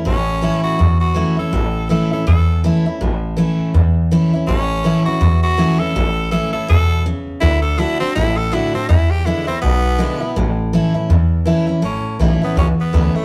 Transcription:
0.05 A1 A2 C#4
0.41 E3 A3 C#4 E4
0.64 F#4, muted upright bass stroke
0.79 E2
1.00 F#4
1.14 E3 A3 C#4 E4
1.37 C#4 E4 A4, muted upright bass stroke
1.53 A1 A2
1.89 E3 A3 C#4 E4 A4
2.11 C#4 E4 A4, muted upright bass stroke
2.27 E2 A4
2.64 E3 A3 C#4 E4
2.85 C#4 E4, muted upright bass stroke
3.01 A1 A2
3.37 E3 A3 C#4 E4
3.59 muted upright bass stroke
3.74 E2
4.11 E3 A3 C#4 E4
4.33 C#4 E4, muted upright bass stroke
4.47 A1 A2 C#4
4.84 E3 A3 C#4 E4
5.05 C#4 E4 F#4, muted upright bass stroke
5.21 E2
5.43 F#4
5.57 E3 A3 C#4 E4
5.79 C#4 E4 A4, muted upright bass stroke
5.96 A1 A2
6.31 E3 A3 C#4 E4 A4
6.53 C#4 E4 A4, muted upright bass stroke
6.68 E2 B2 A4
7.06 C#3
7.27 muted upright bass stroke
7.41 D2 D3 E4
7.62 A4
7.78 D3 A3 D4 E4 F#4
8.00 C4 D4 F#4, muted upright bass stroke
8.15 A1 A2 E4
8.37 A4
8.52 D3 A3 D4 E4 F#4
8.74 C4 D4 F#4, muted upright bass stroke
8.89 E2 E4
9.11 G4
9.26 D3 G#3 B3 E4
9.47 B3 C4 E4, muted upright bass stroke
9.62 B1 B2 B3
9.98 D3 G#3 B3 E4
10.20 B3 E4, muted upright bass stroke
10.36 A1 A2
10.73 E3 A3 C#4 E4
10.94 C#4 E4, muted upright bass stroke
11.09 E2
11.45 E3 A3 C#4 E4
11.67 C#4 E4, muted upright bass stroke
11.82 A1 A2 C#4
12.04 muted upright bass stroke
12.19 B1 E3 A3 C#4 E4
12.41 B3 C#4 E4, muted upright bass stroke
12.56 C#2 E2 C#4
12.78 B3, muted upright bass stroke
12.93 D2 E3 A3 C#4 E4
13.14 A3 C#4 E4, muted upright bass stroke

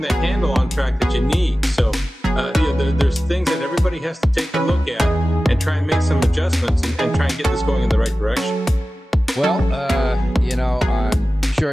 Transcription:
0.10 G#1 F#3 B3 G#4, kick, closed hi-hat
0.56 A1, kick
0.71 closed hi-hat
1.02 G#1 F#3 B3 G#4, kick
1.33 G#1, kick, closed hi-hat
1.63 snare
1.78 F#1, kick
1.93 cross-stick, snare, closed hi-hat
2.24 F#1 F#3 B3 G#4
2.55 C#2 E3 C#4 B4, kick, closed hi-hat
3.01 kick
3.16 closed hi-hat
3.46 E3 C#4 B4, cross-stick, snare
3.77 kick, closed hi-hat
4.23 kick
4.38 cross-stick, snare, closed hi-hat
4.54 E3 C#4 B4
4.69 C#2
5.00 E2 E3 D#4 G#4, kick, closed hi-hat
5.46 F#2, kick
5.61 closed hi-hat
5.91 E2 E3 D#4 G#4
6.22 E2, kick, closed hi-hat
6.53 snare
6.68 D#2, kick
6.83 cross-stick, snare, closed hi-hat
6.98 E3 D#4 G#4
7.14 D#2
7.29 snare
7.44 A1 F#3 C#4 A4, kick, closed hi-hat
7.91 kick
8.06 closed hi-hat
8.36 F#3 C#4 A4, cross-stick, snare
8.67 kick, closed hi-hat
9.13 kick
9.28 cross-stick, snare, closed hi-hat
9.43 F#3 C#4 A4
9.59 A1
9.89 G#1 F#3 B3 G#4, kick, closed hi-hat
10.36 A1, kick
10.51 closed hi-hat
10.81 G#1 F#3 B3 G#4, kick
11.12 G#1, kick, closed hi-hat
11.43 snare
11.58 F#1, kick

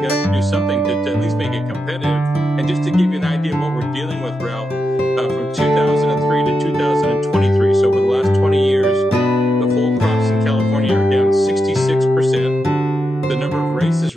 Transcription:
Already playing: D3 F#4 A4
0.09 D4
0.24 G2
0.54 D4
0.85 B4
1.14 A2
1.44 B2
1.75 C3
2.03 D3
2.35 E4
2.63 C5
2.93 F#3
3.22 E3
3.52 D3
3.81 C3
4.11 E4
4.40 C5
4.70 G4
4.99 C5
5.29 E4
5.57 D3 A3 D4 F#4 A4
5.87 D4
6.17 A4
6.46 F#4
6.74 A4
7.03 D4
7.33 G2 G4
7.93 B4
8.23 G2 G4
8.83 D5
9.11 B2 B3 D4 F#4 B4
9.70 B4
10.00 A2 A3 C4 E4 C5
10.60 C5
10.89 G2 G4
11.47 B4
11.75 C3 G4
12.36 C5
12.65 D3 F#4
13.23 C5
13.51 D3
13.81 E3

